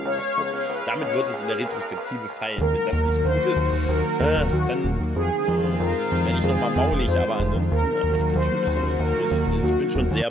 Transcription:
<<
  \new Staff \with { instrumentName = "Analog polysynth" } { \time 4/4 \key ees \dorian \tempo 4 = 94 des''4 ces''8 des''8 aes'8 bes'8 ces''8. r16 | bes'4 c''4 bes'4 ges'8. r16 | aes'4 bes'4 aes'4 c''8. r16 | bes'4 c''4 bes'4 ges'8. r16 | }
  \new Staff \with { instrumentName = "Analog synth pad" } { \time 4/4 \key ees \dorian << { <aes ces' f''>1 | <ges bes ges'>1 | <aes c' f'>1 | <ges bes ges'>1 | } \\ { des1 | ees1 | ees1~ | ees1 | } >> }
  \new Staff \with { instrumentName = "Analog synth bass" } { \clef bass \time 4/4 \key ees \dorian des,16 r16 des,16 des,16 des,16 r16 des,16 des,16 des,16 r16 des,16 des,16 des,16 r16 des,16 aes,,16 | ees,16 r16 ees,16 ees,16 ees,16 r16 ees,16 ees,16 ees,16 r16 ees,16 ees,,16 ees,16 r16 ees,,16 ees,16 | f,16 r16 f,16 f,16 f,16 r16 f,16 f,16 f,16 r16 f,16 f,,16 f,16 r16 f,,16 f,16 | ees,16 r16 ees,16 ees,16 ees,16 r16 ees,16 ees,16 ees,16 r16 ees,16 ees,,16 ees,16 r16 ees,,16 ees,16 | }
>>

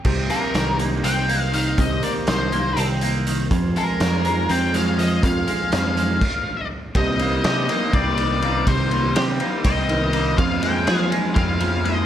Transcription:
<<
  \new Staff \with { instrumentName = "Lead electric guitar" } { \time 7/8 \key c \phrygian \tempo 4 = 122 r8 bes'4 r8 g''4 f''8 | ees''8 d''8 c''4 r4. | r8 bes'4. g''8 f''8 ees''8 | f''2. r8 |
ees''4 ees''4 d''4. | c''4 r4 ees''4. | f''8 g''4 r8 f''4 ees''8 | }
  \new Staff \with { instrumentName = "Transistor combo organ" } { \time 7/8 \key c \phrygian << { <ees' g' bes'>2.~ <ees' g' bes'>8~ | <ees' g' bes'>2.~ <ees' g' bes'>8 | <f' aes' c''>2.~ <f' aes' c''>8~ | <f' aes' c''>2 r4. |
<ees' g' bes'>2.~ <ees' g' bes'>8~ | <ees' g' bes'>2.~ <ees' g' bes'>8 | <f' aes' c''>2.~ <f' aes' c''>8 | } \\ { c'2.~ c'8~ | c'2.~ c'8~ | c'2.~ c'8~ | c'2 r4. |
c'2.~ c'8~ | c'2.~ c'8~ | c'2.~ c'8 | } >> }
  \new Staff \with { instrumentName = "Clean electric guitar" } { \clef bass \time 7/8 \key c \phrygian c8 bes8 ees8 bes8 c'8 bes8 ees8 | c8 bes8 ees8 bes8 c'8 bes8 ees8 | f,8 aes8 f8 aes8 c'8 aes8 f8 | f,8 aes8 f8 aes8 r4. |
c8 bes8 g'8 bes8 c'8 ees8 bes8 | c8 bes8 g'8 bes8 c'8 ees8 bes8 | f,8 aes8 aes'8 aes8 c'8 f8 aes8 | }
  \new Staff \with { instrumentName = "Picked electric bass" } { \clef bass \time 7/8 \key c \phrygian c,8 r8 c,4 c,4. | c,8 r8 c,4 c,4. | f,8 r8 f,4 f,4. | f,8 r8 f,4 r4. |
c,4 c8 r8 c,4. | c,4 c8 r8 c,4. | f,4 f8 r8 f,4. | }
  \new DrumStaff \with { instrumentName = "Drums" } \drummode { \time 7/8 <cymc bd>8 <hh sn>8 <hh sn>8 hh8 <hh sn>8 hh8 hh8 | <hh bd>8 hh8 <hh sn>8 hh8 hh8 hh8 hh8 | <hh bd>8 hh8 <hh sn>8 hh8 hh8 <hh sn>8 hh8 | <hh bd>8 hh8 <hh sn>8 hh8 <cymc bd>4. |
<bd cymr>8 cymr8 <cymr sn>8 cymr8 <bd cymr>8 cymr8 cymr8 | <bd cymr>8 cymr8 <cymr sn>8 cymr8 <bd cymr>8 cymr8 cymr8 | <bd cymr>8 <cymr sn>8 <cymr sn>8 cymr8 <bd cymr sn>8 cymr8 cymr8 | }
>>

